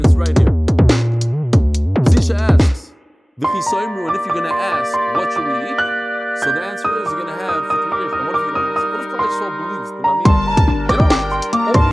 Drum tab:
HH |x---x-x-----x---x-----x-----x---|x-----xxxx--x-------------------|--------------------------------|--------------------------------|
SD |----------------o---------------|----------------o---------------|--------------------------------|--------------------------------|
BD |o-----o-------o-------------o---|------o-------o-o---------------|--------------------------------|--------------------------------|

HH |--------------------------------|--------------------------------|x-----x-----x---x-----x-x---x---|
SD |--------------------------------|--------------------------------|------------r---o-----------r---|
BD |--------------------------------|--------------------------------|o-----o-------o-------------o---|